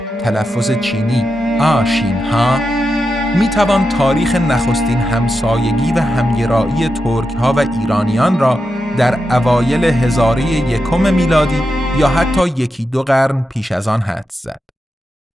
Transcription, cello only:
X:1
M:4/4
L:1/8
Q:1/4=58
K:Bbmix
V:1 name="Cello"
A,2 B,2 D3 C | B,2 A,4 z G, | A,2 B,2 C4 |]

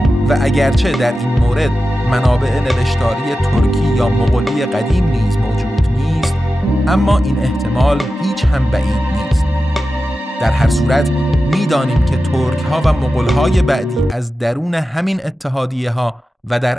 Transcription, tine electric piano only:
X:1
M:4/4
L:1/16
Q:"Swing 16ths" 1/4=68
K:Gphr
V:1 name="Tine electric piano"
z16 | z16 | z16 | z12 [^A,^F]3 [D^A] |]
V:2 name="Tine electric piano"
[A,=B,DF]16 | [A,=B,DG]12- [A,B,DG]2 [G,_B,DE]2- | [G,B,DE]12- [G,B,DE]2 z2 | [D,^A,C^E]16 |]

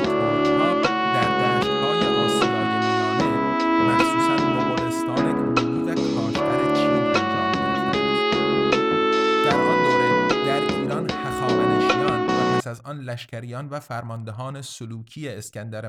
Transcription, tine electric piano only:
X:1
M:4/4
L:1/16
Q:1/4=76
K:Dlyd
V:1 name="Tine electric piano"
[A,EFc]6- [A,EFc] z3 [A,CEF]6 | [B,CEG]6- [B,CEG] z3 [B,CEG]6 | [A,EFc]6- [A,EFc] z3 [A,CEF]6 | [A,C^DF]6- [A,CDF] z3 [A,CDF]6 |]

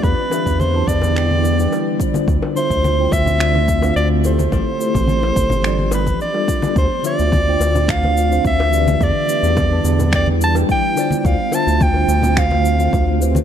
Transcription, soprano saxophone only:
X:1
M:4/4
L:1/16
Q:1/4=107
K:Ddor
V:1 name="Soprano saxophone"
B4 c2 d8 z2 | z2 c4 e6 d2 c2- | c8- c2 B2 d4 | c2 d6 f4 e4 |
d8 d2 a2 g3- g/2 g/2 | f2 a2 g4 f6 z2 |]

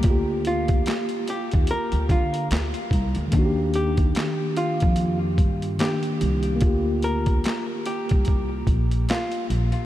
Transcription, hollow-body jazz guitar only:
X:1
M:4/4
L:1/16
Q:"Swing 16ths" 1/4=73
K:Eblyd
V:1 name="Hollow-body jazz guitar"
z2 F2 z2 G z B2 F2 z4 | z2 G4 F3 z3 G2 z2 | z2 B4 G3 z3 F2 z2 |]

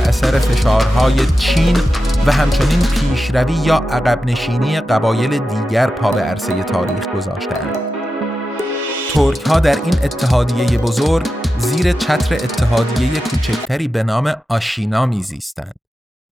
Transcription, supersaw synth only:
X:1
M:4/4
L:1/16
Q:"Swing 16ths" 1/4=158
K:B
V:1 name="Supersaw synth"
[B,FGAd] z2 [B,FGAd]3 [B,FGAd]4 [B,FGAd] z2 [B,FGAd]3 | [CEGBe] z2 [CEGBe]3 [CEGBe]4 [CEGBf] [CEGBc]2 [CEGBc]3 | [CFGBd] z2 [CFGBd]3 [CFGBd]4 [CFGBd] z2 [CFGBd]3 | [CFGBd] z2 [CFGBd]3 [CFGBd]4 [CFGBd] z2 [CFGBd]3 |
[B,FGAd] z2 [B,FGAd]3 [B,FGAd]4 [B,FGAd] z2 [B,FGAd]3 | [CEGBe] z2 [CEGBe]3 [CEGBe]4 [CEGBf] [CEGBc]2 [CEGBc]3 | [CFGBd] z2 [CFGBd]3 [CFGBd]4 [CFGBd] z2 [CFGBd]3 | [CFGBd] z2 [CFGBd]3 [CFGBd]4 [CFGBd] z2 [CFGBd]3 |
[B,FGAd] z2 [B,FGAd]3 [B,FGAd]4 [B,FGAd] z2 [B,FGAd]3 |]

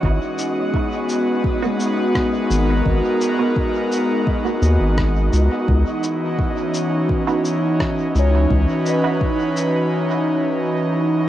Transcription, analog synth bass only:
X:1
M:4/4
L:1/16
Q:1/4=85
K:G#m
V:1 name="Analog synth bass" clef=bass
G,,, z12 z G,,,2 | G,,, z8 z D,, G,,,3 C,, z | C,, z12 z C,,2 | C,, z12 z3 |]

